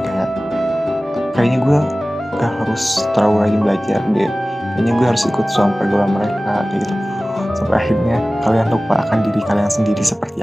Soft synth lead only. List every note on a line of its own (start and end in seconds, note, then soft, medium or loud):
0.00 0.49 E5 loud
0.52 0.98 E5 medium
1.01 1.32 D5 medium
1.37 2.03 E5 medium
2.01 2.21 D5 loud
2.19 2.49 F5 medium
2.47 2.96 G5 loud
2.97 3.58 E5 medium
3.62 4.07 G5 medium
4.14 4.28 A5 medium
4.27 4.90 G5 loud
4.91 5.22 G#5 loud
5.25 6.18 G5 loud
6.21 6.39 F5 medium
6.37 7.22 G5 loud
7.21 7.40 E5 loud
7.39 7.66 D5 medium
7.67 8.19 C5 loud
8.17 8.31 E5 medium
8.32 8.68 F5 medium
8.67 8.97 G5 medium
8.95 9.47 E5 loud
9.46 10.09 D5 loud